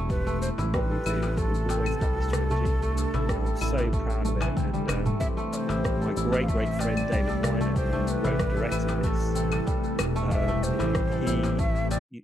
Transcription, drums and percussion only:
0.10 kick, shaker
0.27 shaker
0.42 shaker
0.58 darbuka tek, shaker
0.74 kick, cross-stick, shaker
1.06 claves, shaker
1.22 darbuka tek, shaker
1.37 kick, shaker
1.54 shaker
1.69 darbuka tek, shaker
1.86 claves, shaker
2.01 kick, shaker
2.33 cross-stick, darbuka ka, darbuka tek, darbuka dum, shaker
2.50 darbuka dum, shaker
2.65 kick, shaker
2.82 shaker
2.97 darbuka tek, shaker
3.14 darbuka tek, darbuka dum, shaker
3.29 kick, cross-stick, shaker
3.46 shaker
3.61 darbuka ka, claves, shaker
3.78 darbuka ka, darbuka tek, shaker
3.93 kick, shaker
4.10 shaker
4.25 high tom, darbuka ka, shaker
4.41 darbuka tek, darbuka dum, claves, shaker
4.57 kick, mid tom, darbuka ka, shaker
4.74 mid tom, shaker
4.88 cross-stick, darbuka tek, claves, shaker
5.06 mid tom, shaker
5.21 kick, shaker
5.38 shaker
5.53 darbuka ka, shaker
5.69 darbuka tek, shaker
5.85 kick, cross-stick, shaker
6.02 shaker
6.17 shaker
6.32 darbuka ka, darbuka tek, shaker
6.48 kick, shaker
6.64 darbuka ka, shaker
6.79 darbuka tek, shaker
6.97 claves, shaker
7.12 kick, shaker
7.28 darbuka ka, shaker
7.43 cross-stick, darbuka tek, darbuka dum, shaker
7.60 darbuka dum, shaker
7.76 kick, shaker
7.93 shaker
8.08 darbuka ka, shaker
8.24 darbuka tek, darbuka dum, shaker
8.39 kick, cross-stick, shaker
8.57 shaker
8.72 claves, shaker
8.88 darbuka ka, darbuka tek, shaker
9.04 kick, shaker
9.20 shaker
9.36 shaker
9.52 darbuka tek, darbuka dum, claves, shaker
9.67 kick, shaker
9.84 shaker
9.99 cross-stick, darbuka tek, claves, shaker
10.16 shaker
10.31 kick, shaker
10.48 shaker
10.63 darbuka ka, shaker
10.80 darbuka tek, shaker
10.95 kick, cross-stick, shaker
11.12 shaker
11.27 shaker
11.43 darbuka ka, darbuka tek, shaker
11.59 kick, shaker
11.75 darbuka ka, shaker
11.91 darbuka tek, shaker

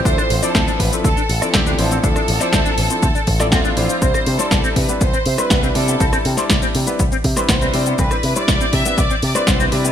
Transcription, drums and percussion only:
0.05 kick, closed hi-hat, shaker
0.18 cross-stick, closed hi-hat, shaker
0.30 open hi-hat
0.43 closed hi-hat, shaker
0.55 kick, snare, closed hi-hat, shaker
0.68 closed hi-hat, shaker
0.80 kick, open hi-hat
0.93 closed hi-hat, shaker
1.04 kick, closed hi-hat, shaker
1.17 closed hi-hat, shaker
1.29 open hi-hat
1.42 cross-stick, closed hi-hat, shaker
1.54 kick, snare, closed hi-hat, shaker
1.66 closed hi-hat, shaker
1.79 open hi-hat
1.91 closed hi-hat, shaker
2.04 kick, closed hi-hat, shaker
2.16 cross-stick, closed hi-hat, shaker
2.28 open hi-hat
2.40 snare, closed hi-hat, shaker
2.53 kick, snare, closed hi-hat, shaker
2.65 closed hi-hat, shaker
2.78 open hi-hat
2.90 closed hi-hat, shaker
3.02 kick, closed hi-hat, shaker
3.15 closed hi-hat, shaker
3.27 kick, open hi-hat
3.40 cross-stick, snare, closed hi-hat, shaker
3.52 kick, snare, closed hi-hat, shaker
3.64 closed hi-hat, shaker
3.77 open hi-hat
3.89 closed hi-hat, shaker
4.02 kick, closed hi-hat, shaker
4.14 cross-stick, closed hi-hat, shaker
4.26 open hi-hat
4.39 closed hi-hat, shaker
4.51 kick, snare, closed hi-hat, shaker
4.64 closed hi-hat, shaker
4.76 kick, open hi-hat
4.89 closed hi-hat, shaker
5.01 kick, closed hi-hat, shaker
5.13 closed hi-hat, shaker
5.26 open hi-hat
5.38 cross-stick, closed hi-hat, shaker
5.50 kick, snare, closed hi-hat, shaker
5.63 closed hi-hat, shaker
5.75 open hi-hat
5.88 closed hi-hat, shaker
6.00 kick, closed hi-hat, shaker
6.13 cross-stick, closed hi-hat, shaker
6.25 open hi-hat
6.37 snare, closed hi-hat, shaker
6.50 kick, snare, closed hi-hat, shaker
6.62 closed hi-hat, shaker
6.75 open hi-hat
6.87 closed hi-hat, shaker
6.99 kick, closed hi-hat, shaker
7.12 closed hi-hat, shaker
7.24 kick, open hi-hat
7.36 cross-stick, snare, closed hi-hat, shaker
7.49 kick, snare, closed hi-hat, shaker
7.61 closed hi-hat, shaker
7.74 open hi-hat
7.86 closed hi-hat, shaker
7.98 kick, closed hi-hat, shaker
8.11 cross-stick, closed hi-hat, shaker
8.23 open hi-hat
8.36 closed hi-hat, shaker
8.48 kick, snare, closed hi-hat, shaker
8.61 closed hi-hat, shaker
8.73 kick, open hi-hat
8.85 closed hi-hat, shaker
8.98 kick, closed hi-hat, shaker
9.10 closed hi-hat, shaker
9.22 open hi-hat
9.35 cross-stick, closed hi-hat, shaker
9.47 kick, snare, closed hi-hat, shaker
9.60 closed hi-hat, shaker
9.72 open hi-hat
9.85 closed hi-hat, shaker

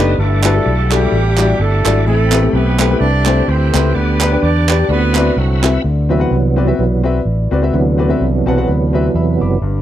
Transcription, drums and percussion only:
0.44 clap
0.91 clap
1.37 clap
1.86 clap
2.32 clap
2.79 clap
3.26 clap
3.74 clap
4.21 clap
4.69 clap
5.15 clap
5.64 clap

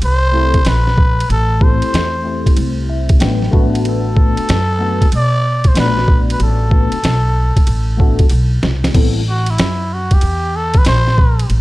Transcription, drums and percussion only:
0.02 ride
0.54 kick, ride
0.65 snare, hi-hat pedal, ride
0.87 snare
0.98 kick
1.20 ride
1.30 ride
1.61 kick
1.82 ride
1.94 snare, hi-hat pedal, ride
2.46 kick, ride
2.57 ride
3.09 kick, ride
3.20 snare, hi-hat pedal, ride
3.42 snare
3.53 kick
3.75 ride
3.85 ride
4.17 kick
4.37 ride
4.49 snare, hi-hat pedal, ride
5.02 kick, ride
5.12 ride
5.64 kick, ride
5.75 snare, hi-hat pedal, ride
5.97 snare
6.08 kick
6.30 ride
6.40 ride
6.71 kick
6.92 ride
7.04 snare, hi-hat pedal, ride
7.57 kick, ride
7.67 ride
8.00 kick
8.19 kick, ride
8.29 hi-hat pedal, ride
8.63 snare
8.84 snare, ride
8.94 kick, crash, ride
9.46 ride
9.58 snare, hi-hat pedal, ride
10.11 kick, ride
10.21 ride
10.74 kick, ride
10.85 snare, hi-hat pedal, ride
11.07 snare
11.18 kick
11.39 ride
11.50 ride

